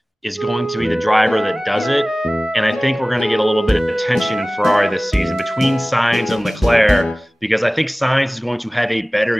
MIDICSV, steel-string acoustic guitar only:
0, 0, Header, 1, 2, 480
1, 0, Start_track
1, 0, Key_signature, 4, "major"
1, 0, Tempo, 480769
1, 798, Time_signature, 3, 2, 24, 8
1, 4643, Tempo, 491400
1, 9131, End_track
2, 0, Start_track
2, 0, Title_t, "Steel-string acoustic guitar"
2, 0, Program_c, 0, 25
2, 1258, Note_on_c, 0, 59, 52
2, 1267, Note_on_c, 0, 64, 42
2, 1272, Note_on_c, 0, 68, 53
2, 1506, Note_off_c, 0, 59, 0
2, 1508, Note_off_c, 0, 64, 0
2, 1512, Note_off_c, 0, 68, 0
2, 1753, Note_on_c, 0, 59, 51
2, 1760, Note_on_c, 0, 64, 50
2, 1771, Note_on_c, 0, 68, 57
2, 1994, Note_off_c, 0, 59, 0
2, 1997, Note_off_c, 0, 64, 0
2, 2003, Note_off_c, 0, 68, 0
2, 2699, Note_on_c, 0, 59, 49
2, 2705, Note_on_c, 0, 64, 44
2, 2716, Note_on_c, 0, 68, 58
2, 2941, Note_off_c, 0, 59, 0
2, 2941, Note_off_c, 0, 64, 0
2, 2948, Note_off_c, 0, 68, 0
2, 3170, Note_on_c, 0, 59, 53
2, 3179, Note_on_c, 0, 64, 44
2, 3192, Note_on_c, 0, 68, 65
2, 3418, Note_off_c, 0, 59, 0
2, 3418, Note_off_c, 0, 64, 0
2, 3427, Note_off_c, 0, 68, 0
2, 4135, Note_on_c, 0, 59, 56
2, 4145, Note_on_c, 0, 68, 66
2, 4153, Note_on_c, 0, 64, 49
2, 4381, Note_off_c, 0, 59, 0
2, 4387, Note_off_c, 0, 68, 0
2, 4388, Note_off_c, 0, 64, 0
2, 4635, Note_on_c, 0, 59, 66
2, 4639, Note_on_c, 0, 64, 46
2, 4651, Note_on_c, 0, 68, 65
2, 4869, Note_off_c, 0, 64, 0
2, 4870, Note_off_c, 0, 59, 0
2, 4877, Note_off_c, 0, 68, 0
2, 5597, Note_on_c, 0, 59, 56
2, 5605, Note_on_c, 0, 64, 44
2, 5607, Note_on_c, 0, 68, 63
2, 5832, Note_off_c, 0, 59, 0
2, 5834, Note_off_c, 0, 64, 0
2, 5836, Note_off_c, 0, 68, 0
2, 6075, Note_on_c, 0, 59, 54
2, 6082, Note_on_c, 0, 64, 53
2, 6087, Note_on_c, 0, 68, 65
2, 6319, Note_off_c, 0, 59, 0
2, 6322, Note_off_c, 0, 64, 0
2, 6325, Note_off_c, 0, 68, 0
2, 6574, Note_on_c, 0, 59, 58
2, 6577, Note_on_c, 0, 64, 49
2, 6581, Note_on_c, 0, 68, 65
2, 6718, Note_off_c, 0, 64, 0
2, 6719, Note_off_c, 0, 59, 0
2, 6722, Note_off_c, 0, 68, 0
2, 6830, Note_on_c, 0, 64, 58
2, 6834, Note_on_c, 0, 68, 69
2, 6838, Note_on_c, 0, 59, 73
2, 7035, Note_off_c, 0, 64, 0
2, 7037, Note_off_c, 0, 68, 0
2, 7039, Note_off_c, 0, 59, 0
2, 9131, End_track
0, 0, End_of_file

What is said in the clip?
is going to be the driver that does it. And I think we're going to get a little bit of attention in Ferrari this season between Sainz and Leclerc because I think Sainz is going to have a better